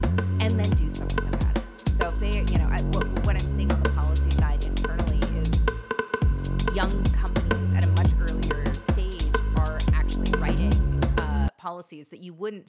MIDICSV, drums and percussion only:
0, 0, Header, 1, 2, 480
1, 0, Start_track
1, 0, Key_signature, 3, "minor"
1, 0, Tempo, 458015
1, 756, Time_signature, 4, 2, 24, 8
1, 12032, End_track
2, 0, Start_track
2, 0, Title_t, "Drums"
2, 34, Note_on_c, 9, 42, 41
2, 34, Note_on_c, 9, 61, 56
2, 34, Note_on_c, 9, 69, 71
2, 139, Note_off_c, 9, 42, 0
2, 139, Note_off_c, 9, 61, 0
2, 139, Note_off_c, 9, 69, 0
2, 192, Note_on_c, 9, 37, 101
2, 192, Note_on_c, 9, 42, 50
2, 192, Note_on_c, 9, 61, 61
2, 296, Note_off_c, 9, 37, 0
2, 296, Note_off_c, 9, 42, 0
2, 296, Note_off_c, 9, 61, 0
2, 515, Note_on_c, 9, 69, 68
2, 620, Note_off_c, 9, 69, 0
2, 671, Note_on_c, 9, 42, 51
2, 756, Note_on_c, 9, 36, 110
2, 776, Note_off_c, 9, 42, 0
2, 861, Note_off_c, 9, 36, 0
2, 995, Note_on_c, 9, 69, 72
2, 1099, Note_off_c, 9, 69, 0
2, 1150, Note_on_c, 9, 42, 49
2, 1234, Note_on_c, 9, 37, 90
2, 1255, Note_off_c, 9, 42, 0
2, 1339, Note_off_c, 9, 37, 0
2, 1394, Note_on_c, 9, 61, 49
2, 1474, Note_on_c, 9, 69, 73
2, 1477, Note_on_c, 9, 36, 96
2, 1499, Note_off_c, 9, 61, 0
2, 1579, Note_off_c, 9, 69, 0
2, 1581, Note_off_c, 9, 36, 0
2, 1631, Note_on_c, 9, 42, 52
2, 1631, Note_on_c, 9, 61, 61
2, 1736, Note_off_c, 9, 42, 0
2, 1736, Note_off_c, 9, 61, 0
2, 1872, Note_on_c, 9, 69, 43
2, 1954, Note_off_c, 9, 69, 0
2, 1954, Note_on_c, 9, 42, 41
2, 1954, Note_on_c, 9, 69, 75
2, 1955, Note_on_c, 9, 36, 97
2, 2059, Note_off_c, 9, 42, 0
2, 2059, Note_off_c, 9, 69, 0
2, 2060, Note_off_c, 9, 36, 0
2, 2108, Note_on_c, 9, 37, 98
2, 2108, Note_on_c, 9, 42, 54
2, 2213, Note_off_c, 9, 37, 0
2, 2213, Note_off_c, 9, 42, 0
2, 2433, Note_on_c, 9, 69, 71
2, 2538, Note_off_c, 9, 69, 0
2, 2592, Note_on_c, 9, 42, 52
2, 2675, Note_on_c, 9, 36, 110
2, 2697, Note_off_c, 9, 42, 0
2, 2780, Note_off_c, 9, 36, 0
2, 2915, Note_on_c, 9, 69, 71
2, 3020, Note_off_c, 9, 69, 0
2, 3072, Note_on_c, 9, 42, 51
2, 3157, Note_on_c, 9, 37, 96
2, 3177, Note_off_c, 9, 42, 0
2, 3262, Note_off_c, 9, 37, 0
2, 3316, Note_on_c, 9, 61, 51
2, 3396, Note_on_c, 9, 36, 92
2, 3399, Note_on_c, 9, 69, 72
2, 3421, Note_off_c, 9, 61, 0
2, 3501, Note_off_c, 9, 36, 0
2, 3503, Note_off_c, 9, 69, 0
2, 3554, Note_on_c, 9, 42, 54
2, 3659, Note_off_c, 9, 42, 0
2, 3877, Note_on_c, 9, 42, 42
2, 3877, Note_on_c, 9, 61, 64
2, 3877, Note_on_c, 9, 69, 77
2, 3982, Note_off_c, 9, 42, 0
2, 3982, Note_off_c, 9, 61, 0
2, 3982, Note_off_c, 9, 69, 0
2, 4035, Note_on_c, 9, 37, 96
2, 4035, Note_on_c, 9, 42, 52
2, 4035, Note_on_c, 9, 61, 66
2, 4139, Note_off_c, 9, 37, 0
2, 4139, Note_off_c, 9, 42, 0
2, 4139, Note_off_c, 9, 61, 0
2, 4358, Note_on_c, 9, 69, 73
2, 4463, Note_off_c, 9, 69, 0
2, 4515, Note_on_c, 9, 42, 52
2, 4595, Note_on_c, 9, 36, 114
2, 4620, Note_off_c, 9, 42, 0
2, 4700, Note_off_c, 9, 36, 0
2, 4840, Note_on_c, 9, 69, 75
2, 4944, Note_off_c, 9, 69, 0
2, 4996, Note_on_c, 9, 42, 56
2, 5076, Note_on_c, 9, 37, 94
2, 5101, Note_off_c, 9, 42, 0
2, 5181, Note_off_c, 9, 37, 0
2, 5230, Note_on_c, 9, 36, 55
2, 5232, Note_on_c, 9, 42, 31
2, 5232, Note_on_c, 9, 61, 53
2, 5315, Note_off_c, 9, 36, 0
2, 5315, Note_on_c, 9, 36, 97
2, 5319, Note_on_c, 9, 69, 75
2, 5337, Note_off_c, 9, 42, 0
2, 5337, Note_off_c, 9, 61, 0
2, 5420, Note_off_c, 9, 36, 0
2, 5424, Note_off_c, 9, 69, 0
2, 5472, Note_on_c, 9, 42, 55
2, 5472, Note_on_c, 9, 61, 64
2, 5577, Note_off_c, 9, 42, 0
2, 5577, Note_off_c, 9, 61, 0
2, 5711, Note_on_c, 9, 42, 31
2, 5711, Note_on_c, 9, 69, 43
2, 5794, Note_off_c, 9, 42, 0
2, 5794, Note_off_c, 9, 69, 0
2, 5794, Note_on_c, 9, 42, 45
2, 5794, Note_on_c, 9, 69, 77
2, 5795, Note_on_c, 9, 36, 96
2, 5899, Note_off_c, 9, 42, 0
2, 5899, Note_off_c, 9, 69, 0
2, 5900, Note_off_c, 9, 36, 0
2, 5949, Note_on_c, 9, 37, 102
2, 5949, Note_on_c, 9, 42, 56
2, 6054, Note_off_c, 9, 37, 0
2, 6054, Note_off_c, 9, 42, 0
2, 6192, Note_on_c, 9, 37, 53
2, 6278, Note_off_c, 9, 37, 0
2, 6278, Note_on_c, 9, 37, 74
2, 6382, Note_off_c, 9, 37, 0
2, 6432, Note_on_c, 9, 37, 79
2, 6516, Note_on_c, 9, 36, 121
2, 6536, Note_off_c, 9, 37, 0
2, 6621, Note_off_c, 9, 36, 0
2, 6755, Note_on_c, 9, 69, 73
2, 6860, Note_off_c, 9, 69, 0
2, 6910, Note_on_c, 9, 42, 58
2, 6996, Note_on_c, 9, 37, 97
2, 7015, Note_off_c, 9, 42, 0
2, 7100, Note_off_c, 9, 37, 0
2, 7154, Note_on_c, 9, 61, 52
2, 7233, Note_on_c, 9, 69, 72
2, 7259, Note_off_c, 9, 61, 0
2, 7338, Note_off_c, 9, 69, 0
2, 7390, Note_on_c, 9, 42, 57
2, 7392, Note_on_c, 9, 36, 106
2, 7495, Note_off_c, 9, 42, 0
2, 7496, Note_off_c, 9, 36, 0
2, 7714, Note_on_c, 9, 36, 58
2, 7714, Note_on_c, 9, 42, 48
2, 7714, Note_on_c, 9, 61, 66
2, 7714, Note_on_c, 9, 69, 73
2, 7818, Note_off_c, 9, 42, 0
2, 7818, Note_off_c, 9, 61, 0
2, 7818, Note_off_c, 9, 69, 0
2, 7819, Note_off_c, 9, 36, 0
2, 7870, Note_on_c, 9, 37, 105
2, 7870, Note_on_c, 9, 42, 59
2, 7870, Note_on_c, 9, 61, 69
2, 7975, Note_off_c, 9, 37, 0
2, 7975, Note_off_c, 9, 42, 0
2, 7975, Note_off_c, 9, 61, 0
2, 8192, Note_on_c, 9, 69, 73
2, 8297, Note_off_c, 9, 69, 0
2, 8349, Note_on_c, 9, 42, 59
2, 8435, Note_on_c, 9, 36, 124
2, 8454, Note_off_c, 9, 42, 0
2, 8539, Note_off_c, 9, 36, 0
2, 8674, Note_on_c, 9, 69, 72
2, 8779, Note_off_c, 9, 69, 0
2, 8830, Note_on_c, 9, 42, 59
2, 8915, Note_on_c, 9, 37, 109
2, 8935, Note_off_c, 9, 42, 0
2, 9020, Note_off_c, 9, 37, 0
2, 9073, Note_on_c, 9, 42, 33
2, 9073, Note_on_c, 9, 61, 53
2, 9160, Note_on_c, 9, 69, 70
2, 9178, Note_off_c, 9, 42, 0
2, 9178, Note_off_c, 9, 61, 0
2, 9265, Note_off_c, 9, 69, 0
2, 9310, Note_on_c, 9, 36, 104
2, 9313, Note_on_c, 9, 42, 60
2, 9313, Note_on_c, 9, 61, 63
2, 9415, Note_off_c, 9, 36, 0
2, 9418, Note_off_c, 9, 42, 0
2, 9418, Note_off_c, 9, 61, 0
2, 9553, Note_on_c, 9, 69, 40
2, 9635, Note_off_c, 9, 69, 0
2, 9635, Note_on_c, 9, 42, 49
2, 9635, Note_on_c, 9, 69, 72
2, 9740, Note_off_c, 9, 42, 0
2, 9740, Note_off_c, 9, 69, 0
2, 9793, Note_on_c, 9, 37, 108
2, 9793, Note_on_c, 9, 42, 58
2, 9898, Note_off_c, 9, 37, 0
2, 9898, Note_off_c, 9, 42, 0
2, 10029, Note_on_c, 9, 36, 106
2, 10116, Note_on_c, 9, 69, 69
2, 10133, Note_off_c, 9, 36, 0
2, 10221, Note_off_c, 9, 69, 0
2, 10270, Note_on_c, 9, 42, 59
2, 10353, Note_on_c, 9, 36, 124
2, 10375, Note_off_c, 9, 42, 0
2, 10458, Note_off_c, 9, 36, 0
2, 10595, Note_on_c, 9, 69, 71
2, 10700, Note_off_c, 9, 69, 0
2, 10750, Note_on_c, 9, 42, 56
2, 10830, Note_on_c, 9, 37, 104
2, 10855, Note_off_c, 9, 42, 0
2, 10935, Note_off_c, 9, 37, 0
2, 10988, Note_on_c, 9, 61, 51
2, 11073, Note_on_c, 9, 69, 71
2, 11093, Note_off_c, 9, 61, 0
2, 11178, Note_off_c, 9, 69, 0
2, 11228, Note_on_c, 9, 42, 61
2, 11229, Note_on_c, 9, 36, 109
2, 11333, Note_off_c, 9, 36, 0
2, 11333, Note_off_c, 9, 42, 0
2, 11553, Note_on_c, 9, 36, 61
2, 11553, Note_on_c, 9, 42, 46
2, 11553, Note_on_c, 9, 61, 60
2, 11553, Note_on_c, 9, 69, 72
2, 11658, Note_off_c, 9, 36, 0
2, 11658, Note_off_c, 9, 42, 0
2, 11658, Note_off_c, 9, 61, 0
2, 11658, Note_off_c, 9, 69, 0
2, 11713, Note_on_c, 9, 37, 112
2, 11713, Note_on_c, 9, 42, 57
2, 11713, Note_on_c, 9, 61, 64
2, 11818, Note_off_c, 9, 37, 0
2, 11818, Note_off_c, 9, 42, 0
2, 11818, Note_off_c, 9, 61, 0
2, 12032, End_track
0, 0, End_of_file